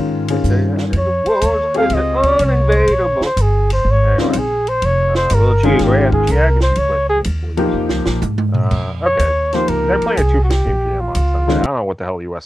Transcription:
0.00 0.43 G#2 medium
0.00 0.26 D#3 medium
0.00 0.26 G#3 medium
0.00 0.27 C#4 medium
0.00 0.27 F4 medium
0.28 0.91 D#3 medium
0.28 0.91 C#4 medium
0.28 0.91 F4 medium
0.28 0.91 G#4 soft
0.28 ride medium
0.44 0.92 G2 medium
0.44 hi-hat pedal medium
0.78 snare soft
0.93 1.24 F2 medium
0.93 ride medium
0.97 1.29 C#5 medium
1.26 1.47 C5 medium
1.26 muted upright bass stroke soft
1.26 ride soft
1.41 1.89 D#2 medium
1.41 hi-hat pedal medium
1.41 ride medium
1.46 1.77 C#5 medium
1.74 2.36 C4 medium
1.74 2.37 F4 medium
1.74 2.36 G4 medium
1.74 2.37 G#4 medium
1.74 1.96 F5 loud
1.74 ride soft
1.90 2.38 C#2 medium
1.90 ride medium
1.94 2.26 D#5 medium
2.23 2.46 D5 medium
2.23 kick soft
2.23 ride soft
2.39 2.87 C2 medium
2.39 hi-hat pedal soft
2.39 ride medium
2.44 2.78 C#5 medium
2.72 ride soft
2.77 2.94 C5 medium
2.87 3.19 A#1 medium
2.87 ride medium
2.93 3.24 C#5 medium
3.20 muted upright bass stroke soft
3.20 snare soft
3.25 3.43 C5 medium
3.37 3.84 G1 medium
3.37 hi-hat pedal medium
3.37 ride medium
3.42 3.72 G#4 medium
3.70 3.92 C5 medium
3.70 ride medium
3.85 4.16 G#1 medium
3.91 4.20 C#5 loud
4.18 4.33 C#3 medium
4.18 4.33 G3 medium
4.18 4.33 C4 medium
4.18 4.33 D#4 medium
4.18 4.40 F4 medium
4.18 muted upright bass stroke soft
4.18 snare medium
4.33 4.81 A#1 medium
4.33 hi-hat pedal soft
4.33 ride medium
4.38 4.70 G#4 medium
4.67 4.87 C5 medium
4.67 ride soft
4.82 5.30 F1 medium
4.82 5.16 C#5 medium
4.82 ride medium
5.15 5.36 C5 medium
5.15 snare medium
5.30 5.79 G1 medium
5.30 hi-hat pedal medium
5.30 ride medium
5.34 5.67 A#4 medium
5.63 6.25 D#3 medium
5.63 6.26 G#3 medium
5.63 6.26 C#4 medium
5.63 6.26 F4 medium
5.63 5.85 G#4 medium
5.63 ride soft
5.79 6.27 G#1 medium
5.79 snare soft
5.79 ride medium
5.83 6.13 G4 medium
6.12 6.33 G#4 medium
6.12 kick medium
6.27 6.76 C2 medium
6.27 hi-hat pedal medium
6.27 ride medium
6.31 6.62 A#4 medium
6.60 6.80 C5 medium
6.60 snare soft
6.75 7.24 C#2 medium
6.75 7.09 C#5 medium
6.75 ride medium
7.09 7.19 G#4 loud
7.24 7.72 D#2 medium
7.24 hi-hat pedal soft
7.24 ride medium
7.57 8.19 F3 medium
7.57 8.19 A#3 medium
7.57 8.20 D#4 medium
7.57 8.20 G4 medium
7.57 ride soft
7.73 7.90 F2 medium
7.89 8.06 C#2 medium
7.89 snare medium
8.06 8.21 A#1 medium
8.06 snare medium
8.22 8.70 G#2 medium
8.22 hi-hat pedal medium
8.22 high tom medium
8.38 high tom medium
8.54 floor tom medium
8.70 9.19 F2 medium
8.70 kick medium
8.70 crash medium
9.06 9.56 C#5 loud
9.19 9.67 D#2 medium
9.19 hi-hat pedal medium
9.19 ride medium
9.53 10.15 F3 medium
9.53 10.15 A#3 medium
9.53 10.16 D#4 medium
9.53 10.16 G4 medium
9.53 9.71 C5 medium
9.53 snare soft
9.53 ride soft
9.68 10.00 C#2 medium
9.68 10.19 A#4 medium
9.68 ride medium
10.02 muted upright bass stroke soft
10.02 ride soft
10.17 10.65 C2 medium
10.17 10.41 G#4 medium
10.17 hi-hat pedal medium
10.17 ride medium
10.44 10.52 F#4 medium
10.50 11.02 G4 medium
10.50 snare medium
10.50 ride medium
10.67 11.14 A#1 medium
11.01 11.66 F4 medium
11.15 11.62 C#2 medium
11.15 hi-hat pedal medium
11.15 ride medium
11.48 11.66 D#3 medium
11.48 11.66 G#3 medium
11.48 11.66 C#4 medium
11.48 11.66 F4 medium
11.48 snare soft

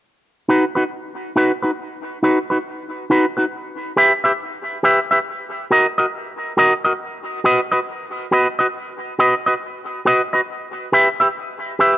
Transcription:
0.49 0.64 D#4 medium
0.49 0.64 F#4 medium
0.49 0.64 B4 medium
0.75 0.84 D#4 medium
0.75 0.83 F#4 medium
0.75 0.83 B4 medium
1.36 1.51 D#4 medium
1.36 1.51 F#4 medium
1.36 1.51 B4 medium
1.62 1.71 D#4 medium
1.62 1.70 F#4 medium
1.62 1.70 B4 medium
2.23 2.38 D#4 medium
2.23 2.38 F#4 medium
2.23 2.38 B4 medium
2.50 2.58 D#4 medium
2.50 2.58 F#4 medium
2.50 2.57 B4 medium
3.10 3.25 D#4 medium
3.10 3.25 F#4 medium
3.10 3.25 B4 loud
3.37 3.45 D#4 soft
3.37 3.44 F#4 medium
3.37 3.44 B4 medium
3.97 4.11 G4 medium
3.97 4.12 B4 medium
3.97 4.12 E5 medium
4.24 4.32 G4 medium
4.24 4.31 B4 medium
4.24 4.31 E5 medium
4.83 4.98 G4 medium
4.83 4.99 B4 medium
4.83 4.99 E5 medium
5.11 5.19 G4 soft
5.11 5.18 B4 medium
5.11 5.18 E5 medium
5.71 5.86 F#4 medium
5.71 5.86 A#4 medium
5.71 5.86 D#5 medium
5.98 6.06 F#4 medium
5.98 6.05 A#4 medium
5.98 6.05 D#5 medium
6.57 6.72 F#4 medium
6.57 6.73 A#4 medium
6.57 6.73 D#5 loud
6.85 6.92 F#4 medium
6.85 6.92 A#4 medium
6.85 6.92 D#5 medium
7.44 7.59 F#4 medium
7.44 7.60 B4 medium
7.44 7.60 D#5 loud
7.72 7.80 F#4 medium
7.72 7.79 B4 medium
7.72 7.79 D#5 medium
8.31 8.46 F#4 medium
8.31 8.47 B4 medium
8.31 8.47 D#5 medium
8.59 8.67 F#4 medium
8.59 8.66 B4 medium
8.59 8.66 D#5 medium
9.19 9.34 F#4 medium
9.19 9.34 B4 medium
9.19 9.34 D#5 medium
9.46 9.54 F#4 soft
9.46 9.54 B4 medium
9.46 9.53 D#5 medium
10.05 10.20 F#4 medium
10.05 10.21 B4 medium
10.05 10.21 D#5 loud
10.33 10.41 F#4 medium
10.33 10.40 B4 medium
10.33 10.40 D#5 medium
10.92 11.07 G4 medium
10.92 11.08 B4 medium
10.92 11.08 E5 medium
11.20 11.28 G4 medium
11.20 11.27 B4 medium
11.20 11.27 E5 medium
11.79 11.94 G4 medium
11.79 11.95 B4 medium
11.79 11.95 E5 medium

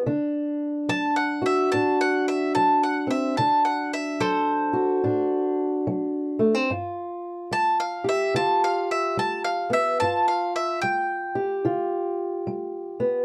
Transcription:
0.06 0.83 D3 medium
0.06 1.74 D4 medium
0.89 1.65 F#3 medium
0.89 1.16 A5 medium
1.16 1.43 F#5 medium
1.42 4.72 F#4 medium
1.46 1.71 E5 medium
1.72 2.49 A2 medium
1.72 3.39 D4 medium
1.72 1.98 A5 medium
2.01 2.27 F#5 medium
2.28 2.54 E5 medium
2.55 3.32 F#3 medium
2.55 2.81 A5 medium
2.83 3.10 F#5 medium
3.07 3.34 C4 medium
3.07 3.37 E5 medium
3.37 4.15 D3 medium
3.37 5.04 D4 medium
3.37 3.64 A5 medium
3.65 3.92 F#5 medium
3.93 4.20 E5 medium
4.20 4.97 F#3 medium
4.20 6.65 A4 medium
4.20 6.65 C5 medium
4.73 6.70 F#4 medium
5.04 5.80 A2 medium
5.04 6.70 D4 medium
5.87 6.63 F#3 medium
6.39 6.54 A3 medium
6.54 6.70 C4 soft
6.70 7.46 G2 medium
6.70 8.35 F4 medium
7.51 8.28 G3 medium
7.51 7.79 A5 medium
7.80 8.06 F5 medium
8.04 10.05 G4 medium
8.09 8.35 E5 medium
8.34 9.11 D3 medium
8.34 10.02 F4 medium
8.34 8.62 A5 medium
8.64 8.90 F5 medium
8.91 9.17 E5 medium
9.17 9.94 G3 medium
9.17 9.44 A5 medium
9.44 9.71 F5 medium
9.70 9.97 B3 medium
9.70 10.00 E5 medium
10.00 10.77 G2 medium
10.00 11.65 F4 medium
10.00 10.27 A5 loud
10.28 10.55 F5 medium
10.56 10.81 E5 medium
10.82 11.59 G3 medium
10.82 13.24 G5 medium
11.35 13.24 G4 medium
11.65 12.41 D3 medium
11.65 13.24 F4 medium
12.47 13.24 G3 medium
13.00 13.24 B3 medium

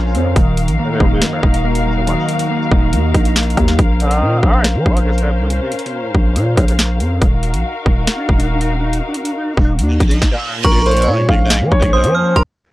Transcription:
0.00 0.16 A#1 loud
0.00 0.33 C#3 medium
0.00 0.36 C#4 medium
0.00 0.36 F4 medium
0.00 7.18 A#4 medium
0.00 0.33 C5 medium
0.00 7.18 F5 medium
0.14 0.35 F2 loud
0.14 0.36 C4 medium
0.14 closed hi-hat medium
0.36 0.70 D#1 loud
0.36 1.43 D#3 loud
0.36 3.75 D#4 medium
0.36 3.75 F#4 medium
0.36 kick loud
0.36 closed hi-hat medium
0.57 closed hi-hat medium
0.68 0.78 A#1 loud
0.68 closed hi-hat medium
0.79 1.63 A#3 medium
1.00 1.21 D#1 loud
1.00 1.42 D#4 medium
1.00 kick loud
1.22 snare loud
1.22 closed hi-hat medium
1.43 2.15 D#1 loud
1.43 2.50 D#4 medium
1.43 kick loud
1.54 closed hi-hat medium
1.65 2.49 A#3 medium
1.75 closed hi-hat medium
1.86 2.93 F#3 medium
2.07 3.15 D#3 medium
2.07 closed hi-hat medium
2.29 closed hi-hat medium
2.39 closed hi-hat medium
2.50 3.35 A#3 medium
2.71 2.95 D#1 loud
2.71 3.13 D#4 medium
2.71 kick loud
2.93 3.13 D#2 loud
2.93 closed hi-hat medium
3.14 3.56 A#1 loud
3.14 3.79 D#4 medium
3.14 kick loud
3.14 closed hi-hat medium
3.25 closed hi-hat medium
3.36 3.79 A#3 medium
3.36 snare loud
3.36 closed hi-hat soft
3.43 closed hi-hat medium
3.50 closed hi-hat medium
3.57 3.78 D#2 loud
3.57 3.79 F#3 medium
3.57 kick loud
3.57 cross-stick medium
3.57 closed hi-hat medium
3.68 snare medium
3.79 4.23 A#1 loud
3.79 7.18 C#4 medium
3.79 7.18 C5 medium
3.79 kick loud
3.79 closed hi-hat medium
4.00 closed hi-hat medium
4.11 closed hi-hat medium
4.22 4.42 A#2 loud
4.43 4.77 A#1 loud
4.43 kick loud
4.64 snare loud
4.64 closed hi-hat medium
4.75 4.85 F3 loud
4.86 5.41 A#1 loud
4.86 kick loud
4.97 closed hi-hat medium
5.18 closed hi-hat medium
5.40 5.60 C2 loud
5.50 closed hi-hat medium
5.72 closed hi-hat medium
5.79 closed hi-hat medium
5.86 closed hi-hat medium
6.15 6.37 A#1 loud
6.15 kick loud
6.36 6.56 A#2 loud
6.36 closed hi-hat medium
6.57 7.02 A#1 loud
6.57 kick loud
6.57 closed hi-hat medium
6.68 closed hi-hat medium
6.79 snare loud
6.79 closed hi-hat medium
7.00 7.21 F2 loud
7.00 closed hi-hat medium
7.22 7.55 D#1 loud
7.22 10.19 D#4 medium
7.22 10.19 F#4 medium
7.22 10.19 A#4 medium
7.22 10.19 F5 medium
7.22 kick loud
7.22 closed hi-hat medium
7.43 closed hi-hat medium
7.54 7.64 A#1 loud
7.54 closed hi-hat medium
7.86 8.07 D#1 loud
7.86 kick loud
8.07 snare loud
8.07 closed hi-hat medium
8.29 9.01 D#1 loud
8.29 kick loud
8.40 closed hi-hat medium
8.61 closed hi-hat medium
8.93 closed hi-hat medium
9.14 closed hi-hat medium
9.25 closed hi-hat medium
9.57 9.80 D#1 loud
9.57 kick loud
9.79 9.99 D#2 loud
9.79 closed hi-hat medium
9.79 reverse cymbal medium
10.00 10.21 A#1 loud
10.00 kick loud
10.00 closed hi-hat medium
10.11 closed hi-hat medium
10.22 kick loud
10.22 snare medium
10.64 11.09 A#1 loud
10.64 12.44 A#3 medium
10.64 12.44 C4 medium
10.64 12.44 C#4 medium
10.64 10.83 A#4 loud
10.64 11.05 C#6 loud
10.64 kick loud
10.64 closed hi-hat medium
10.64 crash loud
10.86 11.04 C5 medium
10.86 closed hi-hat soft
10.91 closed hi-hat medium
10.97 closed hi-hat medium
11.02 closed hi-hat medium
11.07 11.28 A#2 loud
11.07 11.26 C#5 medium
11.29 11.62 A#1 loud
11.29 11.69 F5 medium
11.29 kick loud
11.50 snare loud
11.50 closed hi-hat medium
11.61 11.71 F3 loud
11.72 11.82 A#1 loud
11.72 11.90 C#5 medium
11.72 kick loud
11.82 12.05 A#1 loud
11.82 kick medium
11.82 closed hi-hat medium
11.93 12.33 C5 medium
11.93 12.13 D#6 medium
12.04 12.34 F3 loud
12.04 closed hi-hat medium
12.15 12.35 F6 medium
12.36 12.44 A#1 loud
12.36 12.44 A#4 loud
12.36 12.44 C6 loud
12.36 kick loud
12.36 closed hi-hat medium

